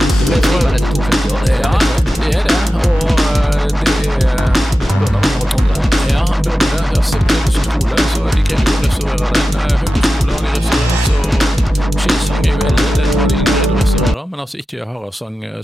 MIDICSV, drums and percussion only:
0, 0, Header, 1, 2, 480
1, 0, Start_track
1, 0, Tempo, 342857
1, 133, Time_signature, 4, 2, 24, 8
1, 19796, End_track
2, 0, Start_track
2, 0, Title_t, "Drums"
2, 14, Note_on_c, 9, 38, 86
2, 133, Note_on_c, 9, 36, 114
2, 134, Note_on_c, 9, 42, 83
2, 134, Note_on_c, 9, 49, 107
2, 154, Note_off_c, 9, 38, 0
2, 273, Note_off_c, 9, 36, 0
2, 274, Note_off_c, 9, 42, 0
2, 274, Note_off_c, 9, 49, 0
2, 374, Note_on_c, 9, 42, 101
2, 493, Note_on_c, 9, 36, 102
2, 494, Note_on_c, 9, 40, 60
2, 514, Note_off_c, 9, 42, 0
2, 614, Note_on_c, 9, 38, 127
2, 614, Note_on_c, 9, 42, 90
2, 633, Note_off_c, 9, 36, 0
2, 634, Note_off_c, 9, 40, 0
2, 754, Note_off_c, 9, 38, 0
2, 754, Note_off_c, 9, 42, 0
2, 853, Note_on_c, 9, 36, 105
2, 854, Note_on_c, 9, 40, 49
2, 854, Note_on_c, 9, 42, 95
2, 973, Note_off_c, 9, 36, 0
2, 973, Note_on_c, 9, 36, 65
2, 994, Note_off_c, 9, 40, 0
2, 994, Note_off_c, 9, 42, 0
2, 1093, Note_on_c, 9, 42, 83
2, 1113, Note_off_c, 9, 36, 0
2, 1233, Note_off_c, 9, 42, 0
2, 1334, Note_on_c, 9, 42, 97
2, 1474, Note_off_c, 9, 42, 0
2, 1574, Note_on_c, 9, 38, 121
2, 1574, Note_on_c, 9, 42, 82
2, 1714, Note_off_c, 9, 38, 0
2, 1714, Note_off_c, 9, 42, 0
2, 1813, Note_on_c, 9, 42, 99
2, 1953, Note_off_c, 9, 42, 0
2, 2052, Note_on_c, 9, 36, 126
2, 2052, Note_on_c, 9, 42, 81
2, 2192, Note_off_c, 9, 36, 0
2, 2192, Note_off_c, 9, 42, 0
2, 2292, Note_on_c, 9, 42, 92
2, 2412, Note_on_c, 9, 36, 108
2, 2432, Note_off_c, 9, 42, 0
2, 2533, Note_on_c, 9, 38, 127
2, 2533, Note_on_c, 9, 42, 84
2, 2552, Note_off_c, 9, 36, 0
2, 2673, Note_off_c, 9, 38, 0
2, 2673, Note_off_c, 9, 42, 0
2, 2772, Note_on_c, 9, 36, 115
2, 2773, Note_on_c, 9, 42, 89
2, 2893, Note_on_c, 9, 38, 37
2, 2912, Note_off_c, 9, 36, 0
2, 2913, Note_off_c, 9, 42, 0
2, 3013, Note_on_c, 9, 42, 79
2, 3033, Note_off_c, 9, 38, 0
2, 3153, Note_off_c, 9, 42, 0
2, 3252, Note_on_c, 9, 36, 70
2, 3253, Note_on_c, 9, 42, 98
2, 3392, Note_off_c, 9, 36, 0
2, 3393, Note_off_c, 9, 42, 0
2, 3493, Note_on_c, 9, 38, 127
2, 3493, Note_on_c, 9, 42, 84
2, 3633, Note_off_c, 9, 38, 0
2, 3633, Note_off_c, 9, 42, 0
2, 3733, Note_on_c, 9, 42, 103
2, 3873, Note_off_c, 9, 42, 0
2, 3973, Note_on_c, 9, 36, 120
2, 3973, Note_on_c, 9, 42, 76
2, 4113, Note_off_c, 9, 36, 0
2, 4113, Note_off_c, 9, 42, 0
2, 4213, Note_on_c, 9, 42, 93
2, 4333, Note_on_c, 9, 36, 112
2, 4333, Note_on_c, 9, 40, 56
2, 4353, Note_off_c, 9, 42, 0
2, 4453, Note_on_c, 9, 38, 127
2, 4453, Note_on_c, 9, 42, 82
2, 4473, Note_off_c, 9, 36, 0
2, 4473, Note_off_c, 9, 40, 0
2, 4593, Note_off_c, 9, 38, 0
2, 4593, Note_off_c, 9, 42, 0
2, 4693, Note_on_c, 9, 36, 114
2, 4693, Note_on_c, 9, 40, 46
2, 4693, Note_on_c, 9, 42, 94
2, 4813, Note_off_c, 9, 36, 0
2, 4813, Note_on_c, 9, 36, 69
2, 4833, Note_off_c, 9, 40, 0
2, 4833, Note_off_c, 9, 42, 0
2, 4933, Note_on_c, 9, 42, 74
2, 4953, Note_off_c, 9, 36, 0
2, 5073, Note_off_c, 9, 42, 0
2, 5173, Note_on_c, 9, 42, 95
2, 5313, Note_off_c, 9, 42, 0
2, 5413, Note_on_c, 9, 38, 125
2, 5413, Note_on_c, 9, 42, 78
2, 5553, Note_off_c, 9, 38, 0
2, 5553, Note_off_c, 9, 42, 0
2, 5653, Note_on_c, 9, 42, 95
2, 5793, Note_off_c, 9, 42, 0
2, 5893, Note_on_c, 9, 36, 124
2, 5893, Note_on_c, 9, 42, 76
2, 6033, Note_off_c, 9, 36, 0
2, 6033, Note_off_c, 9, 42, 0
2, 6133, Note_on_c, 9, 42, 92
2, 6253, Note_on_c, 9, 36, 106
2, 6273, Note_off_c, 9, 42, 0
2, 6374, Note_on_c, 9, 38, 127
2, 6374, Note_on_c, 9, 42, 82
2, 6393, Note_off_c, 9, 36, 0
2, 6514, Note_off_c, 9, 38, 0
2, 6514, Note_off_c, 9, 42, 0
2, 6613, Note_on_c, 9, 36, 111
2, 6614, Note_on_c, 9, 42, 89
2, 6734, Note_on_c, 9, 38, 38
2, 6753, Note_off_c, 9, 36, 0
2, 6754, Note_off_c, 9, 42, 0
2, 6854, Note_on_c, 9, 42, 75
2, 6874, Note_off_c, 9, 38, 0
2, 6994, Note_off_c, 9, 42, 0
2, 7092, Note_on_c, 9, 36, 67
2, 7093, Note_on_c, 9, 42, 90
2, 7232, Note_off_c, 9, 36, 0
2, 7233, Note_off_c, 9, 42, 0
2, 7333, Note_on_c, 9, 38, 127
2, 7333, Note_on_c, 9, 42, 72
2, 7473, Note_off_c, 9, 38, 0
2, 7473, Note_off_c, 9, 42, 0
2, 7574, Note_on_c, 9, 42, 95
2, 7714, Note_off_c, 9, 42, 0
2, 7812, Note_on_c, 9, 36, 123
2, 7814, Note_on_c, 9, 42, 77
2, 7952, Note_off_c, 9, 36, 0
2, 7954, Note_off_c, 9, 42, 0
2, 8053, Note_on_c, 9, 42, 85
2, 8173, Note_on_c, 9, 36, 107
2, 8173, Note_on_c, 9, 40, 55
2, 8193, Note_off_c, 9, 42, 0
2, 8293, Note_on_c, 9, 38, 127
2, 8293, Note_on_c, 9, 42, 79
2, 8313, Note_off_c, 9, 36, 0
2, 8313, Note_off_c, 9, 40, 0
2, 8433, Note_off_c, 9, 38, 0
2, 8433, Note_off_c, 9, 42, 0
2, 8533, Note_on_c, 9, 36, 109
2, 8533, Note_on_c, 9, 40, 44
2, 8533, Note_on_c, 9, 42, 90
2, 8653, Note_off_c, 9, 36, 0
2, 8653, Note_on_c, 9, 36, 65
2, 8673, Note_off_c, 9, 40, 0
2, 8673, Note_off_c, 9, 42, 0
2, 8774, Note_on_c, 9, 42, 76
2, 8793, Note_off_c, 9, 36, 0
2, 8914, Note_off_c, 9, 42, 0
2, 9013, Note_on_c, 9, 42, 94
2, 9153, Note_off_c, 9, 42, 0
2, 9254, Note_on_c, 9, 38, 121
2, 9254, Note_on_c, 9, 42, 78
2, 9394, Note_off_c, 9, 38, 0
2, 9394, Note_off_c, 9, 42, 0
2, 9492, Note_on_c, 9, 42, 90
2, 9632, Note_off_c, 9, 42, 0
2, 9733, Note_on_c, 9, 36, 116
2, 9733, Note_on_c, 9, 42, 77
2, 9873, Note_off_c, 9, 36, 0
2, 9873, Note_off_c, 9, 42, 0
2, 9973, Note_on_c, 9, 42, 90
2, 10093, Note_on_c, 9, 36, 99
2, 10113, Note_off_c, 9, 42, 0
2, 10213, Note_on_c, 9, 38, 127
2, 10213, Note_on_c, 9, 42, 84
2, 10233, Note_off_c, 9, 36, 0
2, 10353, Note_off_c, 9, 38, 0
2, 10353, Note_off_c, 9, 42, 0
2, 10453, Note_on_c, 9, 36, 107
2, 10453, Note_on_c, 9, 42, 89
2, 10574, Note_on_c, 9, 38, 34
2, 10593, Note_off_c, 9, 36, 0
2, 10593, Note_off_c, 9, 42, 0
2, 10693, Note_on_c, 9, 42, 79
2, 10714, Note_off_c, 9, 38, 0
2, 10833, Note_off_c, 9, 42, 0
2, 10933, Note_on_c, 9, 36, 60
2, 10933, Note_on_c, 9, 42, 99
2, 11073, Note_off_c, 9, 36, 0
2, 11073, Note_off_c, 9, 42, 0
2, 11173, Note_on_c, 9, 38, 116
2, 11173, Note_on_c, 9, 42, 80
2, 11313, Note_off_c, 9, 38, 0
2, 11313, Note_off_c, 9, 42, 0
2, 11413, Note_on_c, 9, 42, 95
2, 11553, Note_off_c, 9, 42, 0
2, 11653, Note_on_c, 9, 36, 109
2, 11653, Note_on_c, 9, 42, 82
2, 11793, Note_off_c, 9, 36, 0
2, 11793, Note_off_c, 9, 42, 0
2, 11894, Note_on_c, 9, 42, 97
2, 12013, Note_on_c, 9, 36, 97
2, 12013, Note_on_c, 9, 40, 59
2, 12034, Note_off_c, 9, 42, 0
2, 12134, Note_on_c, 9, 38, 119
2, 12134, Note_on_c, 9, 42, 83
2, 12153, Note_off_c, 9, 36, 0
2, 12153, Note_off_c, 9, 40, 0
2, 12274, Note_off_c, 9, 38, 0
2, 12274, Note_off_c, 9, 42, 0
2, 12373, Note_on_c, 9, 36, 106
2, 12373, Note_on_c, 9, 40, 46
2, 12373, Note_on_c, 9, 42, 99
2, 12493, Note_off_c, 9, 36, 0
2, 12493, Note_on_c, 9, 36, 61
2, 12513, Note_off_c, 9, 40, 0
2, 12513, Note_off_c, 9, 42, 0
2, 12614, Note_on_c, 9, 42, 80
2, 12633, Note_off_c, 9, 36, 0
2, 12754, Note_off_c, 9, 42, 0
2, 12854, Note_on_c, 9, 42, 100
2, 12994, Note_off_c, 9, 42, 0
2, 13093, Note_on_c, 9, 38, 114
2, 13093, Note_on_c, 9, 42, 81
2, 13233, Note_off_c, 9, 38, 0
2, 13233, Note_off_c, 9, 42, 0
2, 13333, Note_on_c, 9, 42, 95
2, 13473, Note_off_c, 9, 42, 0
2, 13573, Note_on_c, 9, 36, 115
2, 13573, Note_on_c, 9, 42, 85
2, 13713, Note_off_c, 9, 36, 0
2, 13713, Note_off_c, 9, 42, 0
2, 13813, Note_on_c, 9, 42, 98
2, 13933, Note_on_c, 9, 36, 101
2, 13934, Note_on_c, 9, 40, 59
2, 13953, Note_off_c, 9, 42, 0
2, 14054, Note_on_c, 9, 38, 121
2, 14054, Note_on_c, 9, 42, 85
2, 14073, Note_off_c, 9, 36, 0
2, 14074, Note_off_c, 9, 40, 0
2, 14194, Note_off_c, 9, 38, 0
2, 14194, Note_off_c, 9, 42, 0
2, 14293, Note_on_c, 9, 36, 107
2, 14294, Note_on_c, 9, 42, 94
2, 14414, Note_on_c, 9, 38, 34
2, 14433, Note_off_c, 9, 36, 0
2, 14434, Note_off_c, 9, 42, 0
2, 14534, Note_on_c, 9, 42, 85
2, 14554, Note_off_c, 9, 38, 0
2, 14674, Note_off_c, 9, 42, 0
2, 14774, Note_on_c, 9, 42, 99
2, 14914, Note_off_c, 9, 42, 0
2, 15014, Note_on_c, 9, 38, 120
2, 15014, Note_on_c, 9, 42, 85
2, 15154, Note_off_c, 9, 38, 0
2, 15154, Note_off_c, 9, 42, 0
2, 15254, Note_on_c, 9, 42, 101
2, 15394, Note_off_c, 9, 42, 0
2, 15493, Note_on_c, 9, 36, 119
2, 15494, Note_on_c, 9, 42, 82
2, 15633, Note_off_c, 9, 36, 0
2, 15634, Note_off_c, 9, 42, 0
2, 15733, Note_on_c, 9, 42, 96
2, 15852, Note_on_c, 9, 36, 106
2, 15854, Note_on_c, 9, 40, 62
2, 15873, Note_off_c, 9, 42, 0
2, 15973, Note_on_c, 9, 38, 127
2, 15973, Note_on_c, 9, 42, 87
2, 15992, Note_off_c, 9, 36, 0
2, 15994, Note_off_c, 9, 40, 0
2, 16113, Note_off_c, 9, 38, 0
2, 16113, Note_off_c, 9, 42, 0
2, 16213, Note_on_c, 9, 36, 110
2, 16213, Note_on_c, 9, 40, 49
2, 16213, Note_on_c, 9, 42, 98
2, 16333, Note_off_c, 9, 36, 0
2, 16333, Note_on_c, 9, 36, 64
2, 16353, Note_off_c, 9, 40, 0
2, 16353, Note_off_c, 9, 42, 0
2, 16453, Note_on_c, 9, 42, 81
2, 16473, Note_off_c, 9, 36, 0
2, 16593, Note_off_c, 9, 42, 0
2, 16694, Note_on_c, 9, 42, 98
2, 16834, Note_off_c, 9, 42, 0
2, 16933, Note_on_c, 9, 38, 122
2, 16933, Note_on_c, 9, 42, 81
2, 17073, Note_off_c, 9, 38, 0
2, 17073, Note_off_c, 9, 42, 0
2, 17173, Note_on_c, 9, 42, 97
2, 17313, Note_off_c, 9, 42, 0
2, 17412, Note_on_c, 9, 36, 124
2, 17413, Note_on_c, 9, 42, 79
2, 17552, Note_off_c, 9, 36, 0
2, 17553, Note_off_c, 9, 42, 0
2, 17653, Note_on_c, 9, 42, 97
2, 17772, Note_on_c, 9, 36, 112
2, 17793, Note_off_c, 9, 42, 0
2, 17894, Note_on_c, 9, 38, 127
2, 17894, Note_on_c, 9, 42, 88
2, 17912, Note_off_c, 9, 36, 0
2, 18034, Note_off_c, 9, 38, 0
2, 18034, Note_off_c, 9, 42, 0
2, 18132, Note_on_c, 9, 36, 111
2, 18134, Note_on_c, 9, 42, 94
2, 18254, Note_on_c, 9, 38, 39
2, 18272, Note_off_c, 9, 36, 0
2, 18274, Note_off_c, 9, 42, 0
2, 18374, Note_on_c, 9, 42, 78
2, 18394, Note_off_c, 9, 38, 0
2, 18514, Note_off_c, 9, 42, 0
2, 18612, Note_on_c, 9, 36, 67
2, 18614, Note_on_c, 9, 42, 99
2, 18752, Note_off_c, 9, 36, 0
2, 18754, Note_off_c, 9, 42, 0
2, 18854, Note_on_c, 9, 38, 127
2, 18854, Note_on_c, 9, 42, 81
2, 18994, Note_off_c, 9, 38, 0
2, 18994, Note_off_c, 9, 42, 0
2, 19095, Note_on_c, 9, 42, 97
2, 19235, Note_off_c, 9, 42, 0
2, 19333, Note_on_c, 9, 36, 126
2, 19334, Note_on_c, 9, 42, 82
2, 19473, Note_off_c, 9, 36, 0
2, 19474, Note_off_c, 9, 42, 0
2, 19573, Note_on_c, 9, 42, 88
2, 19693, Note_on_c, 9, 36, 109
2, 19694, Note_on_c, 9, 40, 59
2, 19713, Note_off_c, 9, 42, 0
2, 19796, Note_off_c, 9, 36, 0
2, 19796, Note_off_c, 9, 40, 0
2, 19796, End_track
0, 0, End_of_file